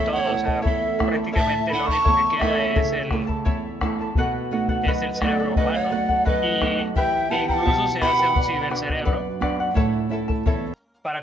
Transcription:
Already playing: E2 A3 C#4 E4 A4 C#5 E5 A5
0.12 C#5 F#5
0.26 A3 C#4 E4 A4 E5 A5
0.45 E4 A4 A5, bombo low
0.62 E2 E4 A4 C#5 E5 A5, bombo low
0.66 A4
0.99 A3 C#4 E4 A4 E5 A5, bombo rim, bombo low
1.14 E4 A4 A5
1.32 A2 E4 A4 C#5 E5 A5, bombo low
1.38 E5
1.69 A3 C#4 E4 A4 E5 A5 B5
1.73 E4 F#5
1.85 E4 A4 A5 C#6, bombo low
1.90 A5
2.04 E2 E4 A4 C#5 E5 A5, bombo low
2.38 A3 C#4 E4 A4 E5 A5, bombo rim, bombo low
2.59 E4 A4 A5
2.75 C#3 E4 A4 C#5 E5 A5, bombo low
3.11 A3 C#4 E4 A4 E5 A5, bombo rim, bombo low
3.27 E4 A4 A5, bombo low
3.45 E2 E4 A4 C#5 E5 A5, bombo low
3.81 A3 C#4 E4 A4 E5 A5, bombo rim, bombo low
4.01 E4 A4 A5
4.15 B2 F#4 A4 B4 D#5 F#5, bombo low
4.51 A3 B3 D#4 F#4 A4 D#5 F#5
4.68 F#4 A4 F#5, bombo low
4.86 F#2 F#4 A4 B4 D#5 F#5, bombo low
5.14 B4 D#5
5.21 A3 B3 D#4 F#4 A4 D5 D#5 F#5, bombo rim, bombo low
5.40 F#4 A4 F#5
5.55 F#2 F#4 A4 B4 D#5 F#5, bombo low
5.74 D5 F#5
5.91 A3 B3 D#4 F#4 A4 D#5 F#5
6.09 F#4 A4 F#5, bombo low
6.25 F#2 F#4 A4 B4 D#5 F#5, bombo low
6.61 A3 B3 D#4 F#4 A4 D#5 F#5, bombo rim, bombo low
6.79 F#4 A4 F#5
6.96 E3 E4 G4 B4 E5 G5, bombo low
7.30 B3 E4 G4 B4 E5 F#5 G5 A5
7.48 E4 B4 F#5 G5 A#5, bombo low
7.53 A5
7.66 B2 E4 G4 B4 E5, bombo low
8.01 B3 E4 G4 B4 E5 F#5 G5 B5, bombo rim, bombo low
8.19 E4 B4 G5
8.35 B2 B4 D5 F#5, bombo low
8.70 B3 D4 F#4 B4 D5 F#5, bombo rim
8.87 D5 F#5, bombo low
9.05 F#2 B4 D5 F#5, bombo low
9.40 B3 D4 F#4 B4 D5 F#5, bombo rim, bombo low
9.60 D5 F#5
9.74 A2 E4 A4 C#5 E5 A5, bombo low
10.09 A3 C#4 E4 A4 E5
10.13 A5
10.28 E4 A4 A5, bombo low
10.46 E2 E4 A4 C#5 E5 A5, bombo low

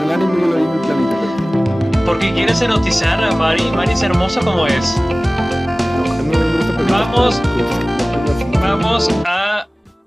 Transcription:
Already playing: G3 C4 E4 G4 C5 E5 C6
0.15 G3 C4 E4
0.29 D4
0.56 G3 C4 E4
0.83 snare
0.98 G3 C4 E4
1.11 high tom
1.38 mid tom
1.53 G3 C4 E4, mid tom
1.66 floor tom
1.81 floor tom
1.93 A1 A3 C4 E4 A4, kick, closed hi-hat, cowbell
2.09 muted clean electric guitar stroke
2.21 A1 G3, closed hi-hat
2.35 A3 C4 E4 F4
2.48 A1 E3 E4, snare, closed hi-hat, tambourine, cowbell
2.64 muted clean electric guitar stroke
2.75 A1 A3 C4 E4, kick, closed hi-hat
2.91 C4 F4
3.03 A1 E4, muted clean electric guitar stroke, kick, closed hi-hat, cowbell
3.18 A3 C4 E4
3.31 A1 C4, closed hi-hat
3.48 D4
3.58 A1 C4, snare, closed hi-hat, tambourine, cowbell
3.73 A3 C4 D4 G4
3.86 F1 A3 C4 F4 A5, muted clean electric guitar stroke, kick, open hi-hat
4.01 C4
4.14 F3 A4, kick, closed hi-hat, cowbell
4.29 muted clean electric guitar stroke
4.41 F1 F3, closed hi-hat
4.56 A3 C4 F4
4.68 F1 G3 E4, snare, closed hi-hat, tambourine, cowbell
4.84 muted clean electric guitar stroke
4.96 F1 A3 C4 F4, kick, closed hi-hat
5.11 C4 F4
5.24 F1 G4, muted clean electric guitar stroke, kick, closed hi-hat, cowbell
5.38 A3 C4 F4
5.51 F1 C4, closed hi-hat
5.67 F4
5.79 F1 F4, snare, closed hi-hat, tambourine, cowbell
5.94 A3 C4 F4
6.06 A1 C4, open hi-hat
6.33 A#1 A#3 D4 F4 A#4 D5 D6, kick, closed hi-hat, cowbell
6.49 muted clean electric guitar stroke
6.61 A#1 A3, closed hi-hat
6.76 A#3 D4 G4
6.88 A#1 G3 F4, snare, closed hi-hat, tambourine, cowbell
7.04 muted clean electric guitar stroke
7.16 A#1 A#3 D4 F4, kick, closed hi-hat
7.31 C4 G4
7.44 A#1 A#4, muted clean electric guitar stroke, kick, closed hi-hat, cowbell
7.59 A#3 D4 F4
7.71 A#1 C4, closed hi-hat
7.87 G4
7.99 A#1 F4, snare, closed hi-hat, tambourine, cowbell
8.14 A#3 D4 F4
8.26 C2, muted clean electric guitar stroke, kick, open hi-hat
8.41 C4
8.53 D2 F3 A3 D4 E4 A4 E5, kick, closed hi-hat, cowbell
8.69 muted clean electric guitar stroke
8.81 D2 F3, closed hi-hat
8.97 F3 A3 D4 E4 F4 A4
9.09 D2 G3 E4, snare, closed hi-hat, tambourine, cowbell

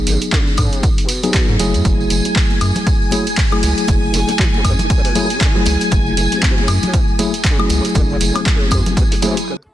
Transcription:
Already playing: F#3 B3 D#4 G#4
0.07 G#1, open hi-hat, tambourine
0.22 closed hi-hat, tambourine
0.32 kick, clap, tambourine
0.47 tambourine
0.57 G#2, kick, open hi-hat, tambourine, high woodblock
0.73 closed hi-hat, tambourine
0.83 kick, closed hi-hat, tambourine
0.98 open hi-hat, tambourine
1.09 open hi-hat, tambourine
1.23 F#3 B3 D#4 G#4, closed hi-hat, tambourine
1.34 kick, clap, closed hi-hat, tambourine
1.48 G#2, tambourine
1.59 F#1 F#3 A3 E4 G#4, open hi-hat, tambourine
1.74 F#2, closed hi-hat, tambourine
1.85 F#1 G#5, kick, closed hi-hat, tambourine, high conga
2.00 tambourine
2.10 F#1, open hi-hat, tambourine, muted conga
2.25 closed hi-hat, tambourine, muted conga
2.36 kick, clap, tambourine
2.51 tambourine, high conga
2.61 F#2, open hi-hat, tambourine, high woodblock
2.76 closed hi-hat, tambourine, low conga
2.87 kick, closed hi-hat, tambourine
3.02 tambourine
3.11 F#3 A3 E4 G#4, open hi-hat, tambourine, high conga
3.27 closed hi-hat, tambourine
3.37 kick, clap, closed hi-hat, tambourine
3.52 F#3 A3 E4 G#4, tambourine, muted conga, high woodblock
3.63 C#2, open hi-hat, tambourine
3.77 closed hi-hat, tambourine
3.88 F#1, kick, closed hi-hat, tambourine, high conga
4.02 tambourine
4.14 F#1, open hi-hat, tambourine, muted conga
4.28 closed hi-hat, tambourine, muted conga
4.39 kick, clap, tambourine
4.54 tambourine, high conga
4.65 F#2, kick, open hi-hat, tambourine, high woodblock
4.79 closed hi-hat, tambourine, low conga
4.90 kick, closed hi-hat, tambourine
5.04 open hi-hat, tambourine
5.15 F#3 A3 E4 G#4, open hi-hat, tambourine, high conga
5.30 closed hi-hat, tambourine
5.41 kick, clap, closed hi-hat, tambourine
5.55 F#3 A3 E4 G#4, tambourine
5.65 C#2, open hi-hat, tambourine, muted conga
5.81 closed hi-hat, tambourine, muted conga
5.91 F#1, kick, closed hi-hat, tambourine, high conga
6.06 tambourine
6.17 F#1, open hi-hat, tambourine, muted conga
6.32 closed hi-hat, tambourine, muted conga
6.42 kick, clap, tambourine
6.57 tambourine, high conga
6.68 F#2, open hi-hat, tambourine, high woodblock
6.83 closed hi-hat, tambourine, low conga
6.93 kick, closed hi-hat, tambourine
7.08 tambourine
7.19 F#3 A3 E4 G#4, open hi-hat, tambourine, high conga
7.34 closed hi-hat, tambourine
7.44 kick, clap, closed hi-hat, tambourine
7.58 F#3 A3 E4 G#4, tambourine, muted conga, high woodblock
7.69 C#2, open hi-hat, tambourine
7.85 closed hi-hat, tambourine
7.95 F#1, kick, closed hi-hat, tambourine, high conga
8.10 tambourine
8.20 F#1, open hi-hat, tambourine, muted conga
8.35 closed hi-hat, tambourine, muted conga, high woodblock
8.46 kick, clap, closed hi-hat, tambourine
8.60 tambourine, high conga
8.71 F#2, kick, open hi-hat, tambourine, high woodblock
8.86 closed hi-hat, tambourine, low conga
8.97 kick, closed hi-hat, tambourine
9.11 open hi-hat, tambourine
9.22 F#3 A3 E4 G#4, open hi-hat, tambourine, high conga
9.37 closed hi-hat, tambourine

